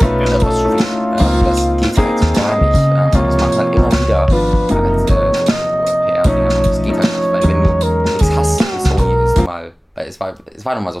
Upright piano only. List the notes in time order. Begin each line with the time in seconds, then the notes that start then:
0.02 A3 C#4 D#4 F4
0.64 A3 C#4 D#4 E4
0.72 F4
1.19 A#3 C4 D#4 F4
1.97 A#3 C4 D#4 G#4
3.14 C3 F3 A#3 F4
3.76 F3 A#3 C4 F4
4.31 F3 B3 D4 F4
4.70 C3 F3 A#3 D#4
6.26 F3 A3 C#4 D#4
6.88 F3 A3 C#4 D#4
7.43 F#3 G#3 C#4 D#4
9.37 F3 A#3 C4 F4